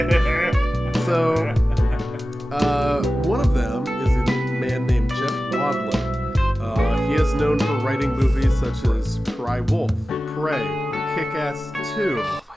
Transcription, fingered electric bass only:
Already playing: B1
0.74 B1
0.94 B2
1.35 A2
2.61 B1
3.03 C2
4.06 C2
4.27 C3
4.69 B2
5.93 B1
6.35 G1
6.77 A1
7.39 A1
7.60 A2
8.01 B1
8.44 B1
8.85 muted fingered electric bass stroke
9.06 A1
9.27 muted fingered electric bass stroke
9.47 A1
9.68 A2

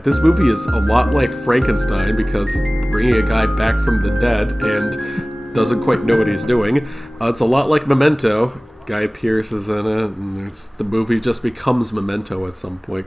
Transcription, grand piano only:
0.10 D#3 A#3 C4 G4 C5
1.04 D#3 A#3 C4 G4 C5
1.60 D#3 G#3 C4 F4 C5
1.89 D#3 G#3 C4 F4 C5
2.54 D#3 G#3 C4 F4 C5
3.10 D#3 A#3 C4 G#4 C5
4.04 D#3 A#3 C4 G#4 C5
4.60 C#3 G#3 C4 F4 C5
4.89 C#3 G#3 C4 F4 C5
5.54 C#3 G#3 C4 F4 C5
6.06 D#3 A#3
6.14 G4 C5

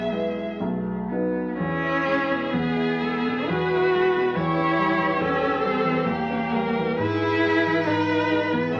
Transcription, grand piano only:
Already playing: B1 B2 G#3 E4 B4
0.12 G#3 E4 B4
0.60 B1 B2
1.11 F#3 D#4 B4
1.60 E2
1.83 E4
2.07 G#3
2.31 B2
2.53 E2
2.76 E4
3.02 G#3
3.28 B2
3.50 E2
3.73 E4
3.94 G#3
4.16 B2
4.36 E2
4.57 C#4
4.79 G3
4.98 E3
5.20 E2
5.41 C#4
5.64 G3
5.85 E3
6.06 E2
6.30 C#4
6.55 G3
6.79 E3
6.98 G#2
7.23 E4
7.45 G#3
7.66 E3
7.87 G#2
8.09 E4
8.30 G#3
8.53 E3
8.74 A2

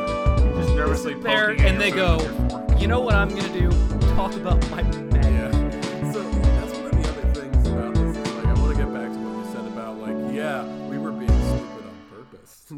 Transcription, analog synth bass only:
0.07 A1
0.26 A1
0.37 B1
0.56 E2
0.87 D2
1.59 B1
2.08 A1
2.20 B1
2.39 B1
2.69 B1
2.80 E2
3.10 E3
3.60 E2
3.71 A1
3.90 G#1
4.01 G1
4.50 G1
4.62 G1
4.81 G1
5.11 B1
5.22 D2
5.53 D3
6.02 D3
6.32 C2
6.44 B1
6.93 A1
7.04 B1
7.23 B1
7.53 B1
7.65 E2
7.95 E3
8.45 E2
8.56 A1
8.75 G#1
11.28 B1

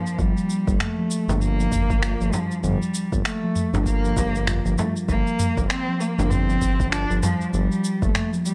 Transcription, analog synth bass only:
0.19 G1
0.67 G1
1.28 G1
1.72 G1
2.20 G1
2.63 G1
3.12 G1
3.73 G1
4.17 G1
4.65 G1
5.08 G1
5.57 G1
6.18 G1
6.62 G1
7.10 G1
7.53 G1
8.02 G1

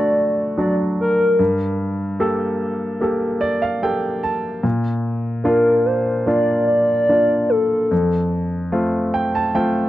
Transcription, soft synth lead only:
Already playing: D5
0.61 D5
1.01 A#4
5.47 A#4
5.86 C5
6.27 D5
6.66 D5
7.50 A4

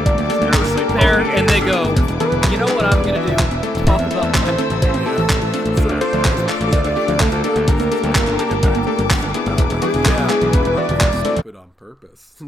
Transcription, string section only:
Already playing: D6
0.06 A#3 G5 A5
1.97 B4 E5 G#5
3.87 C5 A5 E6
5.77 A4 D5 F5 D6
7.68 A#3 G5 A5 D6
9.58 B4 E5 G#5

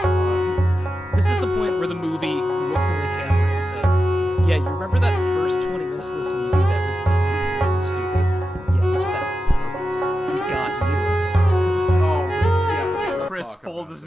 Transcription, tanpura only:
Already playing: C#2 G#2 C#3
0.09 C#3
0.68 C#3
1.28 C#2
1.86 G#2
2.45 C#3
3.03 C#3
3.62 C#2
4.20 G#2
4.79 C#3
5.38 C#3
5.97 C#2
6.55 G#2
7.14 C#3
7.72 C#3
8.30 C#2
8.88 G#2
9.46 C#3
10.03 C#3
10.60 C#2
11.18 G#2
11.76 C#3
12.34 C#3
12.92 C#2

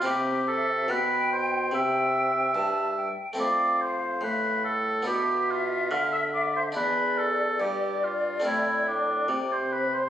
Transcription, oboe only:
0.06 G4
0.48 A4
0.90 B4
1.32 C5
1.75 E5
3.40 D5
3.81 C5
4.24 B4
4.65 A4
5.07 G4
5.50 F4
5.92 F5
6.13 E5
6.34 D5
6.57 C5
6.76 B4
7.18 A4
7.61 G4
8.03 F4
8.46 E4
8.88 D4
9.30 D5
9.52 C5
9.73 B4
9.94 C5

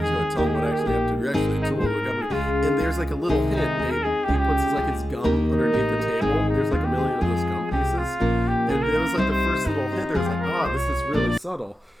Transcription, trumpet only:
0.01 G#4
0.37 G4
0.47 G#4
0.54 G4
0.64 G#4
0.71 G4
0.79 G#4
0.87 G4
1.62 D#4
1.78 C5
1.86 A#4
2.22 G#4
2.32 F4
3.55 D#4
3.91 A#4
4.03 G#4
4.24 G4
4.34 G#4
4.38 G4
5.50 D#4
6.21 G#4
6.49 D#4
6.72 F4
6.85 G4
7.21 G#4
7.71 G4
7.98 F4
8.48 G4
8.68 G#4
8.82 A#4
9.18 C5
9.31 C5
9.66 D#4
10.16 F4
10.25 F4 G4
10.40 A#4
10.64 C5
10.76 C#5
11.15 D5
11.28 D5

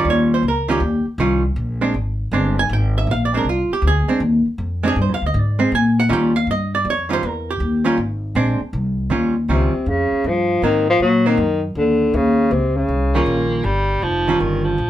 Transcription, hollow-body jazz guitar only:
Already playing: D#3 G3 C#4 F4
0.10 C#5
0.34 C5
0.48 A#4
0.68 D#3 G3 C#4 F4 G4
1.20 D#3 G3 C#4 F4
1.81 G#3 C4 D4
2.33 G#3 C4 D4
2.59 G#5
2.73 G5
2.98 E5
3.11 F5
3.25 D5
3.34 G#3 C4 D4 A#4
3.49 F4
3.73 G4
3.87 G#4
4.08 G#3 C4 D4
4.83 G#3 C4 D4
4.88 G#4
5.02 C5
5.14 F5
5.26 D#5
5.40 D5
5.59 G#3 C4
5.75 G#5
6.00 F#5
6.09 D#3 G3 C#4 F4 G5
6.36 F5
6.51 D#5
6.75 D5
6.90 C#5
7.09 D#3 G3 C#4 F4
7.13 C5
7.27 A#4
7.51 G4
7.84 D#3 G3 C#4 F4
8.36 G#3 C4 D4
9.10 D#3 G3 C#4 F4
9.49 D#3 G3 C#4 F4
10.63 F#3 A#3 C4
11.26 F#3 A#3 C4
13.15 D#3 G3 C#4 F4
14.28 D#3 G3 C#4 F4

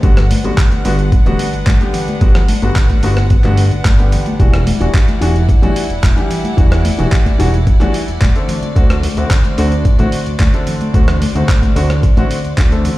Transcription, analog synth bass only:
0.03 G1
0.44 G1
0.85 G1
1.26 D1
1.54 G1
1.67 G1
2.21 G1
2.62 G1
3.03 G1
3.44 G2
3.72 G1
3.85 G1
4.40 E1
4.81 E1
5.21 E1
5.63 B1
5.90 E1
6.03 E1
6.58 E1
6.99 E1
7.40 E1
7.81 B1
8.08 E1
8.22 E1
8.76 D2
9.17 D2
9.58 D2
9.85 A1
9.99 A1
10.27 D2
10.40 D2
10.94 D2
11.35 D2
11.76 D2
12.17 A1
12.44 D2
12.58 D2

